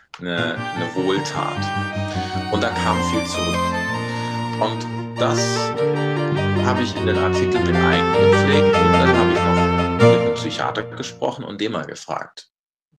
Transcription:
0.36 A#2 D4 F4 F5
0.56 A#2 D4 G4 G5
0.76 A#2 D4 A4 A5
0.96 D3 D4 A#4 A#5
1.16 D3 D4
1.35 D3 D4 F4 F5
1.55 G2 D#4 G4 G5
1.75 G2 D#4
1.93 G2 D#4 D#5
2.13 F#2 D#4 F#4 F#5
2.34 F#2 D#4
2.53 F#2 D#4
2.72 F2 D4 A#4 A#5
2.93 C5 C6
3.13 D5 D6
3.33 F2 A3 D#5 D#6
3.54 C5 C6
3.74 A4 A5
3.94 A#2 D4 A#4 A#5
4.55 D4
4.76 D#4
4.97 F4
5.16 A#2 F4 D5 A#5
5.37 G4 D5 A#5
5.56 A4 D5 A#5
5.76 D3 A#4 D5 A#5
5.96 G4 D5 A#5
6.16 F4 D5 A#5
6.36 G2 G4 D#5 A#5
6.55 F4 D#5 A#5
6.74 D#4 D#5 A#5
6.94 F#2 F#4 D#5 A#5
7.14 D#5 A#5
7.33 D#5 A#5
7.54 F2 F4 F5 A5
7.73 G4 F5 A5
7.92 A4 F5 A5
8.13 G2 A#4 D5 A#5
8.33 G4 D5 A#5
8.52 A#4 D5 A#5
8.73 F2 A4 D#5 F5
8.93 D#5 F5
9.05 G4
9.14 F4 D#5 F5
9.35 F2 A4 D#5 F5
9.56 D#5 F5
9.78 D#5 F5
9.99 A#2 A#4 D5 F5

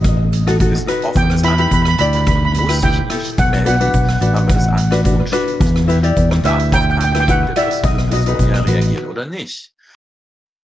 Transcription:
Already playing: A1 D#4 F#4 B4
0.02 D#5, kick, cross-stick, closed hi-hat, shaker
0.09 D#5
0.17 D#5
0.32 closed hi-hat, shaker
0.47 D#4 F#4 A4, cross-stick, closed hi-hat
0.60 D#4 F#4 A4, kick, closed hi-hat, shaker
0.87 D#4 F#4 B4, cross-stick, closed hi-hat, shaker
1.02 closed hi-hat
1.15 E2 G5, kick, closed hi-hat, shaker
1.30 cross-stick
1.43 E4 G4 B4 B5, closed hi-hat
1.52 B5
1.58 E4 G4 B4 B5, closed hi-hat
1.67 E2 B5
1.71 B5, kick, closed hi-hat, shaker
1.82 B5, cross-stick
1.88 B5
1.98 D2 E4 G4 D5 B5, closed hi-hat, shaker
2.06 B5
2.13 B5, closed hi-hat
2.21 B5
2.27 B5, kick, cross-stick, closed hi-hat, shaker
2.36 B5
2.45 B5
2.52 B5, closed hi-hat, shaker
2.59 B5
2.67 E4 G4 B4 B5, cross-stick, closed hi-hat
2.82 E4 G4 B4 G5, kick, closed hi-hat, shaker
3.10 E4 G4 A4, cross-stick, closed hi-hat, shaker
3.25 closed hi-hat
3.38 B1 F#5, kick, closed hi-hat, shaker
3.53 cross-stick
3.65 D4 F#4 B4 F#5, closed hi-hat, shaker
3.76 D4 F#5
3.80 F#4 B4 F#5, closed hi-hat
3.90 B1 F#5, kick, closed hi-hat, shaker
3.97 F#5
4.05 F#5, cross-stick
4.13 F#5
4.20 A1 D4 F#4 B4 F#5, closed hi-hat, shaker
4.27 F#5
4.35 F#5, closed hi-hat
4.42 F#5
4.48 F#5, kick, cross-stick, closed hi-hat, shaker
4.56 F#5
4.64 F#5
4.77 closed hi-hat, shaker
4.91 D4 F#4 B4, cross-stick, closed hi-hat
5.04 D4 F#4 B4, kick, closed hi-hat, shaker
5.32 D4 F#4 B4, cross-stick, closed hi-hat, shaker
5.48 closed hi-hat
5.60 E2, kick, closed hi-hat, shaker
5.76 cross-stick
5.88 E4 G4 B4, closed hi-hat, shaker
6.03 E4 G4 D5, closed hi-hat
6.17 E2, kick, closed hi-hat, shaker
6.31 cross-stick
6.44 D2 E4 G4 B4 E5, closed hi-hat, shaker
6.60 closed hi-hat
6.72 G5, kick, cross-stick, closed hi-hat, shaker
6.81 G5
6.90 G5
6.98 G5, closed hi-hat, shaker
7.04 G5
7.13 E4 G4 B4 G5, cross-stick, closed hi-hat
7.20 G5
7.28 E4 G4 B4 F#5, kick, closed hi-hat, shaker
7.56 E4 G4 D5 E5, cross-stick, closed hi-hat, shaker
7.71 closed hi-hat
7.83 B1 D#5, kick, closed hi-hat, shaker
7.98 cross-stick
8.11 D#4 F#4 B4 D#5, closed hi-hat, shaker
8.21 D#5
8.26 D#4 F#4 B4 D#5, closed hi-hat
8.37 B1 D#5, kick, closed hi-hat, shaker
8.43 D#5
8.52 D#5, cross-stick
8.59 D#5
8.66 A1 D#4 F#4 B4, closed hi-hat, shaker
8.81 closed hi-hat

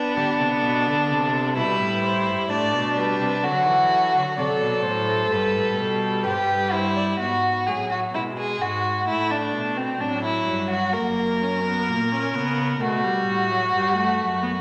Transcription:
Already playing: B3 D4 B4
0.16 D3 G4
0.40 C3 A4
0.63 B2
0.86 D3
1.10 C3
1.56 B2 G3 E4 B4
1.79 A2
2.04 C5
2.26 G2
2.50 A2 A3 D4 D5
2.73 B2
2.96 G3 B4
3.20 C3
3.43 D3 F#3 F#4 A4
3.67 E3
4.14 D3
4.37 C3 A4 D5
4.61 B2
4.83 A2 C5
5.32 G2 G3 B4
5.55 A2
5.78 B2 A4
6.23 G2 G4 B4
6.30 C5
6.37 B4
6.73 E4 C5
6.96 D5
7.20 G#2 B3 F#4
7.67 A2 F#3 G#4
7.91 F#4
8.15 B2 G#3 E4
8.38 G#4
8.61 G#2 F#4
9.08 A2 A3 E4
9.31 D4
9.55 B2
9.78 C4
10.01 A2 F#3 D4
10.24 E4
10.48 G2
10.71 F#4
10.93 F#2 A#3 A#4
11.42 C#4
11.65 B3
11.88 A#2 A#3
12.12 C#4
12.34 C#3 B3
12.80 B2 A3 F#4
13.03 G3
13.27 A2
13.50 F#3
13.73 G2 G3
13.96 A3
14.20 F#2
14.43 B3

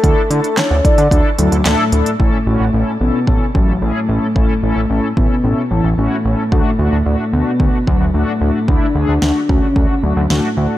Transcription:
Already playing: A4
0.04 D2 D4 E4 A4, kick, closed hi-hat
0.30 D3 D4 E4 A4, closed hi-hat
0.44 closed hi-hat
0.57 D4 E4 A4 C#5, snare, clap, closed hi-hat
0.71 D2
0.84 D4 E4 A4 D5, kick, closed hi-hat
0.98 D3, closed hi-hat
1.11 D2 D4 E4 A4, kick, closed hi-hat
1.38 D2 F#3 D4 E4 A4, closed hi-hat
1.52 D2, closed hi-hat
1.65 D2 A3 D4 E4 A4, snare, clap, closed hi-hat
1.92 D2 D4 E4 A4, closed hi-hat
2.06 closed hi-hat
2.19 A1 A3 C#4 E4 A4, kick
2.46 A1 C#4 E4 F#4
2.60 A1
2.74 A1 C#4 E4 A4
3.01 A1 B3 C#4 E4 A4
3.27 A1 C#4 E4 A4, kick
3.54 A1 F#3 C#4 E4 A4, kick
3.68 A1
3.81 A1 A3 C#4 E4 G#4
4.09 A1 C#4 E4 A4
4.35 A1 A3 C#4 E4 A4, kick
4.63 A1 C#4 E4 A4
4.76 A1
4.90 A1 C#4 E4 A4
5.17 A1 B3 C#4 E4 A4, kick
5.44 A1 C#4 E4 A4
5.71 A1 E3 C#4 E4 A4
5.84 A1
5.98 A1 A3 C#4 E4 F#4
6.25 A1 C#4 E4 A4
6.52 D2 A3 D4 F#4, kick
6.79 D2 A3 D4 F#4
6.92 D2
7.06 D2 A3 D4 F#4
7.33 D2 A3 B3 D4 F#4
7.60 D2 A3 D4 F#4, kick
7.87 D2 F#3 A3 D4 F#4, kick
8.00 D2
8.14 D2 A3 D4 F#4
8.41 D2 A3 D4 F#4
8.68 D2 A3 D4 E4, kick
8.95 D2 A3 D4 G#4
9.09 D2
9.22 D2 A3 D4 F#4, snare
9.49 D2 A3 C#4 D4 F#4, kick
9.76 D2 A3 D4 F#4, kick
10.03 D2 F#3 A3 D4 F#4
10.17 D2
10.30 D2 A3 D4 F#4, snare
10.57 D2 A3 D4 F#4

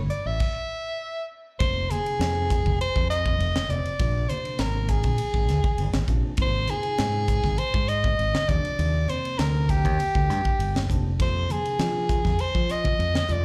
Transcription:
0.10 D5, muted fingered electric bass stroke, hi-hat pedal, ride
0.26 A1 E5
0.40 kick, crash
1.59 F1 C3 F3 A#3 D#4 C5, kick, ride
1.90 C3 F3 A#3 D#4 G#4, hi-hat pedal, ride, high conga
2.06 ride
2.19 F2, snare, ride
2.50 kick, hi-hat pedal, ride, low conga
2.66 F1, kick, high conga
2.81 C5, ride
2.96 F2, kick
3.10 D#5, snare, hi-hat pedal, ride
3.26 kick, high conga, low conga
3.38 F1, ride
3.56 snare, high conga
3.68 F1 C3 F3 A#3 C4 D5, hi-hat pedal, ride, low conga
3.85 muted fingered electric bass stroke, ride
3.99 A#1 C3 F3 A#3 D4, kick, ride
4.28 C3 F3 A#3 D4 C5, hi-hat pedal, ride, high conga
4.45 ride
4.59 G#1 A#4, snare, ride
4.88 G#4, kick, hi-hat pedal, ride, low conga
5.03 A#1, kick, ride, high conga
5.18 ride
5.34 G#1, kick
5.49 D2, snare, hi-hat pedal, ride
5.64 kick, high conga, low conga
5.78 G#1, ride
5.93 G#1, snare, high conga
6.08 A#1 C3 F3 A#3 D4, kick, hi-hat pedal, ride, low conga
6.37 G#1 C3 F3 A#3 D#4, kick, ride
6.42 C5
6.67 C3 F3 A#3 D#4 G#4, hi-hat pedal, ride, high conga
6.83 ride
6.98 G#2, snare, ride
7.28 kick, hi-hat pedal, ride, low conga
7.44 G#1, kick, snare, high conga
7.58 C5, ride
7.74 G#2, kick
7.88 D#5, hi-hat pedal, ride
8.04 kick, high conga, low conga
8.19 G#1, ride
8.34 snare, high conga
8.48 D#2 C3 F3 A#3 D4 D5, kick, hi-hat pedal, ride, low conga
8.65 ride
8.79 D#2, ride
9.08 C3 F3 A#3 C4 C5, hi-hat pedal, ride, high conga
9.25 ride
9.38 D2 A#4, snare, ride
9.69 G4, kick, hi-hat pedal, ride, low conga
9.84 D#2, kick, ride, high conga
9.99 ride, high conga
10.15 D2, kick
10.30 G2, snare, hi-hat pedal, ride
10.45 muted fingered electric bass stroke, kick, high conga, low conga
10.59 G1, ride
10.75 snare, high conga
10.89 F1 C3 F3 A#3 D4, kick, hi-hat pedal, ride, low conga
11.19 F2 C3 F3 A#3 D#4 C5, kick, ride
11.49 C3 F3 A#3 D4 G#4, hi-hat pedal, ride, high conga
11.65 ride
11.79 F3, snare, ride
12.09 kick, hi-hat pedal, ride, low conga
12.24 F2, kick, snare, high conga
12.39 C5, ride
12.55 F3, kick
12.69 D#5, snare, hi-hat pedal, ride
12.84 kick, high conga, low conga
12.99 F2, ride
13.14 snare, high conga
13.28 F2 C3 F3 A#3 F4 D5, hi-hat pedal, ride, low conga

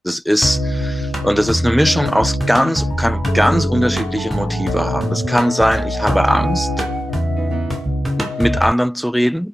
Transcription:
0.42 C#2 C#3 C#4 E4 B4 D#5, cajon bass
0.78 cajon slap
1.00 cajon slap
1.14 cajon slap
1.35 cajon slap
1.48 E2, cajon bass
1.83 C#3 C#4 E4 B4 D#5, cajon slap
2.06 cajon bass
2.19 C#2, cajon slap
2.41 C#3, cajon bass
2.55 cajon slap
2.76 C#2 G#5, cajon bass, cajon slap
2.90 E1 A#5, cajon slap
3.13 B5
3.25 F#1 F#3 C#4 G#4 A4 E5, cajon bass
3.61 cajon slap
3.82 E5, cajon slap
3.96 F#5, cajon slap
4.17 A5, cajon slap
4.31 A1 G#5, cajon bass
4.53 F#5
4.65 B1 B2 B3 A4 C#5 D#5, cajon bass
5.01 A2, cajon bass
5.23 B2, cajon slap
5.37 D#5 A5, cajon slap
5.59 B1 G#5, cajon slap
5.71 B1, cajon bass
5.94 F#5
6.07 C#2 C#3 C#4 E4 B4 D#5 G#5, cajon bass
6.42 C#3 C#4 E4 B4 F#5, cajon slap
6.65 cajon slap
6.79 F#5, cajon slap
7.00 cajon slap
7.10 D#5 E5, cajon bass
7.14 E2
7.36 E3 B3 D#4
7.50 E3 B3 D#4, cajon slap
7.70 cajon bass
7.84 C#2, cajon slap
8.05 C#3, cajon bass
8.20 D#5, cajon slap
8.40 C#2, cajon bass, cajon slap
8.54 E1, cajon slap

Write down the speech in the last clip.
Das ist, und das ist eine Mischung aus ganz, kann ganz unterschiedliche Motive haben. Das kann sein, ich habe Angst, mit anderen zu reden.